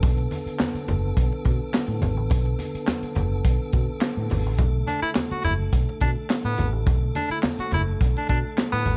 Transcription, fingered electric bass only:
0.03 0.26 B1 loud
0.46 muted fingered electric bass stroke soft
0.74 muted fingered electric bass stroke medium
0.88 1.11 F#1 medium
1.17 1.29 B1 loud
1.46 1.58 B2 medium
1.88 1.99 A2 medium
2.01 2.17 G#1 medium
2.17 2.28 A1 medium
2.31 2.54 B1 loud
2.75 muted fingered electric bass stroke medium
3.03 muted fingered electric bass stroke medium
3.16 3.39 F#1 medium
3.45 3.57 B1 medium
3.73 3.86 B2 loud
4.17 4.28 A2 medium
4.31 4.46 G#1 medium
4.46 4.57 A1 medium
4.59 4.82 B1 loud
5.02 muted fingered electric bass stroke soft
5.31 muted fingered electric bass stroke medium
5.45 5.68 F#1 medium
5.73 5.85 B1 loud
6.01 6.14 B2 medium
6.45 6.56 A2 medium
6.58 6.72 G#1 medium
6.72 6.84 A1 medium
6.87 7.10 B1 loud
7.30 muted fingered electric bass stroke soft
7.59 muted fingered electric bass stroke medium
7.73 7.95 F#1 medium
8.01 8.13 B1 medium
8.30 8.42 B2 loud
8.73 8.84 A2 loud
8.86 8.96 G#1 loud

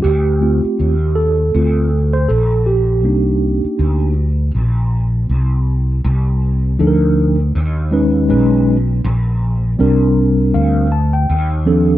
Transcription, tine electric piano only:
0.02 1.19 G4 medium
0.41 0.94 A3 medium
0.41 0.94 C4 soft
0.41 0.95 F4 medium
1.15 2.16 A4 medium
1.55 1.88 A3 soft
1.55 1.89 C4 soft
1.55 1.89 F4 medium
2.13 2.30 C5 loud
2.29 2.68 A4 medium
2.66 4.13 G4 medium
3.04 4.13 A#3 medium
3.04 4.13 D4 soft
3.04 4.13 D#4 medium
6.79 7.34 F3 medium
6.79 7.35 D4 medium
6.79 7.35 D#4 medium
6.79 6.88 A4 medium
6.87 7.39 A#4 medium
7.91 8.28 G#3 medium
7.91 8.28 C#4 medium
7.91 8.28 D#4 medium
7.91 8.29 B4 medium
8.29 8.75 G#3 medium
8.29 8.76 C#4 medium
8.29 8.76 D#4 medium
8.29 8.76 B4 medium
9.79 10.85 G3 medium
9.79 10.86 C4 medium
9.79 10.86 D4 medium
9.79 10.86 A#4 medium
10.54 10.90 F5 medium
10.92 11.13 A5 medium
11.13 11.49 G5 medium
11.66 11.98 F3 medium
11.66 11.98 C4 medium
11.66 11.98 D4 medium
11.66 11.98 A4 medium

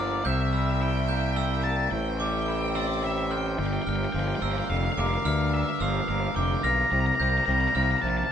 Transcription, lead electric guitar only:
0.00 0.26 D5 medium
0.26 0.83 E5 medium
0.82 1.36 G5 medium
1.37 1.63 G5 medium
1.64 1.91 A5 medium
1.91 2.99 G5 medium
2.76 3.04 D5 medium
3.04 3.32 E5 medium
3.31 3.57 G5 medium
3.58 3.66 G5 medium
3.66 3.73 G5 medium
3.73 3.81 G5 medium
3.82 3.88 G5 medium
3.89 3.95 G5 medium
3.96 4.03 G5 medium
4.04 4.12 G5 medium
4.12 4.19 G5 medium
4.19 4.27 G5 medium
4.28 4.35 G5 medium
4.35 4.42 G5 medium
4.42 4.50 G5 medium
4.51 4.58 G5 medium
4.58 4.66 G5 soft
4.70 4.76 F5 medium
4.77 4.84 F5 medium
4.85 4.92 F5 medium
4.92 4.99 F5 medium
5.00 5.07 F5 medium
5.07 5.14 F5 medium
5.14 5.21 F5 medium
5.25 5.54 F5 medium
5.53 5.82 E5 medium
5.81 6.07 F5 medium
6.08 6.36 F5 medium
6.36 6.65 G5 medium
6.63 6.90 A#5 medium
6.91 6.99 A#5 medium
7.00 7.06 A#5 medium
7.06 7.14 A#5 medium
7.15 7.22 A#5 medium
7.23 7.29 A#5 medium
7.30 7.37 A#5 medium
7.38 7.45 A#5 medium
7.46 7.52 A#5 medium
7.52 7.60 A#5 medium
7.61 7.67 A#5 medium
7.68 7.75 A#5 medium
7.76 7.83 A#5 medium
7.83 7.91 A#5 medium
7.91 7.97 A#5 medium
7.98 8.08 A5 medium
7.98 8.01 A#5 medium
8.08 8.16 A5 medium
8.17 8.24 A5 medium
8.24 8.31 A5 medium

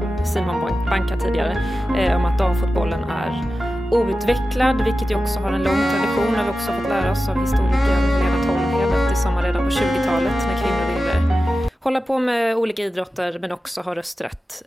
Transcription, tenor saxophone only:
5.66 6.19 C#4 loud
6.18 6.51 A#3 medium
6.51 6.87 A#3 medium
6.85 7.02 C#4 medium
7.71 8.24 C#4 loud
8.23 8.56 A#3 medium
8.57 8.93 A#3 medium
8.91 9.08 C#4 loud
9.76 10.29 C4 medium
10.28 10.61 A#3 medium
10.63 10.99 A#3 medium
10.97 11.13 C#4 medium

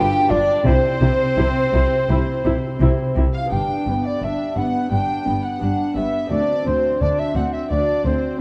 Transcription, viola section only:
0.29 0.37 F4 medium
0.66 0.74 E4 medium
1.02 1.10 E4 medium
1.37 1.45 E4 medium
1.74 1.82 E4 medium
2.10 2.18 E4 medium
2.46 2.54 E4 medium
2.82 2.90 E4 medium
3.18 3.26 E4 medium
3.52 3.85 D4 soft
3.88 4.22 B3 soft
4.23 4.57 D4 soft
4.58 4.92 B3 soft
4.92 5.24 D4 soft
5.26 5.62 B3 soft
5.62 5.97 D4 soft
5.96 6.31 B3 soft
6.32 6.64 D4 soft
6.67 7.02 C4 soft
7.02 7.36 D4 soft
7.36 7.71 C4 soft
7.71 8.03 D4 soft
8.06 8.40 C4 soft

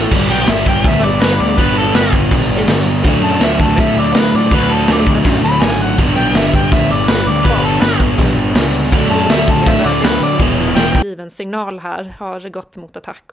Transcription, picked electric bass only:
0.11 0.28 G1 loud
0.29 0.47 B1 medium
0.48 0.66 G1 loud
0.66 0.84 G1 medium
0.84 1.02 D2 loud
1.03 1.21 G1 loud
1.23 1.39 G1 loud
1.40 1.57 D2 medium
1.58 1.93 G1 loud
1.94 2.12 G1 loud
2.13 2.31 G1 loud
2.32 2.49 B1 medium
2.49 2.67 G1 loud
2.68 3.03 G1 medium
3.04 3.21 D2 loud
3.22 3.39 F#2 medium
3.40 3.58 D2 loud
3.60 3.77 D2 medium
3.78 3.96 A2 medium
3.97 4.14 D2 loud
4.15 4.32 D2 medium
4.34 4.50 A2 medium
4.51 4.86 D2 loud
4.89 5.06 D2 loud
5.07 5.24 D2 loud
5.25 5.42 F#2 medium
5.44 5.61 D2 loud
5.62 5.97 G#1 medium
5.98 6.16 G1 loud
6.16 6.34 B1 medium
6.34 6.52 G1 medium
6.53 6.71 G1 medium
6.72 6.89 D2 medium
6.90 7.08 G1 loud
7.08 7.26 G1 medium
7.27 7.45 D2 medium
7.45 7.80 G1 loud
7.81 7.99 G1 medium
8.00 8.18 G1 loud
8.19 8.35 B1 loud
8.36 8.54 G1 loud
8.54 8.90 C#2 loud
8.92 9.10 D2 loud
9.11 9.28 F#2 loud
9.29 9.47 D2 loud
9.48 9.66 D2 loud
9.67 9.84 A2 loud
9.85 10.02 D2 medium
10.03 10.20 D2 medium
10.20 10.38 D2 medium
10.39 10.75 E1 loud
10.76 10.94 E1 medium
10.95 11.03 E1 loud

